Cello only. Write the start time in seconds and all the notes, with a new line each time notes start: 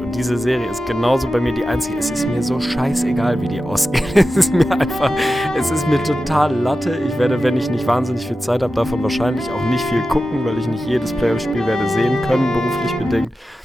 Already playing: C4
0.53 F4
1.26 D#4
1.99 D4
2.37 B3
4.14 C4
4.90 G4
5.58 F4
6.31 D4
8.62 C4
9.38 F4
10.11 D#4
10.78 D#4
10.84 D4
11.59 G4
12.31 F4
13.03 C4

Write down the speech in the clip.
Und diese Serie ist genauso bei mir die einzige. Es ist mir so scheißegal, wie die ausgeht. Es ist mir einfach, es ist mir total Latte. Ich werde, wenn ich nicht wahnsinnig viel Zeit habe, davon wahrscheinlich auch nicht viel gucken, weil ich nicht jedes Playoff-Spiel werde sehen können, beruflich bedingt.